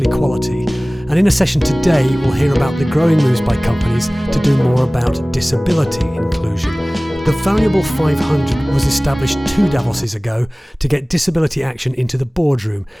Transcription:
<<
  \new Staff \with { instrumentName = "Upright piano" } { \time 4/4 \key e \major \tempo 4 = 96 r1 | <b e' gis' b'>8 r16 <b e' gis' b'>16 r16 <b e' gis' b'>16 r16 <b e' gis' b'>8. r16 <b e' gis' cis''>16 r16 <b e' gis' b'>8 r16 | <b e' gis' cis''>8 r16 <b e' gis' b'>16 r16 <b e' gis' b'>16 r16 <b e' gis' b'>8. r16 <b e' gis' b'>16 r16 <b e' gis' b'>8 r16 | <e cis' dis' gis'>8 r16 <cis' dis' e' gis'>16 r16 <cis' dis' e' gis'>16 r16 <cis' dis' e' b'>8. r16 <cis' dis' e' fis'>16 r16 <cis' dis' e' gis'>8 r16 | }
  \new Staff \with { instrumentName = "Upright piano" } { \clef bass \time 4/4 \key e \major <fis b dis'>4. r4 <fis b dis'>8 r4 | b,4. r2 r8 | b,4. r2 r8 | gis,4. r2 r8 | }
  \new Staff \with { instrumentName = "Lead electric guitar" } { \time 4/4 \key e \major r2 r8 cis'4. | b8 gis4 gis2 r8 | r2 r8 e'4 e'8 | dis'8 cis'4 cis'4 cis'4 r8 | }
  \new Staff \with { instrumentName = "Picked electric bass" } { \clef bass \time 4/4 \key e \major b,,8. b,,4~ b,,16 b,,4. dis,8 | e,8. gis,8. e,8 e,4. dis,8 | e,8. gis,8. e,8 e,4. b,,8 | cis,8. e,8. cis,8 cis,4. b,,8 | }
  \new DrumStaff \with { instrumentName = "Drums" } \drummode { \time 4/4 bd4 sn4 bd8 bd8 sn16 tommh16 toml16 tomfh16 | bd4 sn8 bd8 bd4 sn8 sn8 | bd4 sn8 bd8 bd8 bd8 sn4 | bd4 sn8 bd8 bd4 sn8 sn8 | }
>>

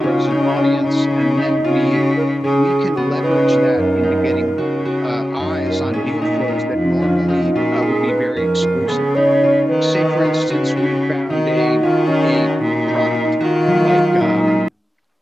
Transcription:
<<
  \new Staff \with { instrumentName = "Alto flute" } { \time 11/8 \key des \mixolydian \tempo 4 = 112 f'8 des'4 ees'4. f'8 ges'8 bes'8 aes'4 | ges'8 ces''4 bes'2 r4. bes'8 | aes'8 ees'4 f'4. ges'8 aes'8 ces''8 bes'4 | aes'8 des''4 ces''2 r4. ges'8 |
f'8 des'4 ees'4. f'4. ees'4 | }
  \new Staff \with { instrumentName = "Harp" } { \time 11/8 \key des \mixolydian des'8 ees'8 f'4 des'8 ees'8 f'8 f'4 des'8 f'8 | ces'8 ees'8 f'4 ees'8 f'8 ges'8 ges'4 ees'8 f'8 | des'8 ees'8 f'4 des'8 ees'8 f'8 f'4 des'8 f'8 | ces'8 ees'8 f'4 ees'8 f'8 ges'8 ges'4 ees'8 ges'8 |
des'8 f'8 ges'4 ees'8 f'8 ges'8 ges4 des'8 f'8 | }
  \new Staff \with { instrumentName = "Cello" } { \clef bass \time 11/8 \key des \mixolydian des4. des4. des4. des4 | des4. ges,4. des4. ges,4 | bes,4. f,4. bes,4. f,4 | des4. ees4. des4. ees4 |
ees4. bes,4. ees4. bes,4 | }
>>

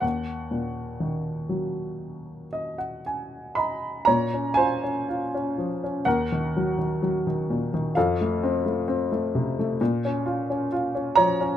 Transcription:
<<
  \new Staff \with { instrumentName = "Grand piano" } { \time 4/4 \key ees \minor \tempo 4 = 62 << { ges''2. r8 <ees'' ces'''>8 | \key bes \minor <des'' bes''>8 <c'' aes''>4. <bes' ges''>2 | <a' f''>2. r8 <des'' bes''>8 | } \\ { r2 r8 ees''16 ges''16 aes''8 bes''8 | r1 | r1 | } >> }
  \new Staff \with { instrumentName = "Grand piano" } { \clef bass \time 4/4 \key ees \minor ees,8 bes,8 ees8 ges2 r8 | \key bes \minor bes,16 des'16 f'16 des'16 f'16 des'16 f16 des'16 ees,16 ees16 ges16 ees16 ges16 ees16 bes,16 ees16 | f,16 a16 c'16 a16 c'16 a16 c16 a16 bes,16 des'16 f'16 des'16 f'16 des'16 f16 des'16 | }
>>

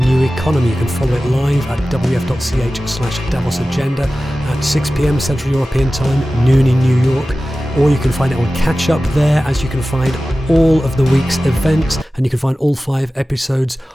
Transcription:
<<
  \new Staff \with { instrumentName = "Lead electric guitar" } { \time 4/4 \key d \minor \tempo 4 = 60 a''8 r2. r8 | r1 | r1 | }
  \new Staff \with { instrumentName = "Distorted electric guitar" } { \clef bass \time 4/4 \key d \minor f,4 d,16 d,16 d,16 f,8 d,16 a,8. f,8 r16 | d,4 f,16 d,16 r16 d,8. g,8 d,16 d,8. | f,4 d,16 d,16 c8 d,16 c16 c8 f,8 g,16 d,16 | }
  \new Staff \with { instrumentName = "Picked electric bass" } { \clef bass \time 4/4 \key d \minor f,,4 d,,16 d,,16 d,,16 f,,8 d,,16 a,,8. f,,8 r16 | d,,4 f,,16 d,,16 r16 d,,8. g,,8 d,,16 d,,8. | f,,4 d,,16 d,,16 c,8 d,,16 c,16 c,8 f,,8 g,,16 d,,16 | }
  \new DrumStaff \with { instrumentName = "Drums" } \drummode { \time 4/4 <cymc bd>8 cymc8 <cymc bd>8 cymc16 bd16 <cymc sn>8 <cymc bd>8 cymc16 bd16 cymc8 | <cymc bd>8 cymc8 <cymc bd>8 cymc16 bd16 <cymc sn>8 <cymc bd>16 sn16 cymc16 bd16 cymc8 | <cymc bd>8 cymc8 <cymc bd>8 <cymc bd>8 <cymc sn>16 bd16 <cymc bd>8 cymc8 <cymc bd>16 bd16 | }
>>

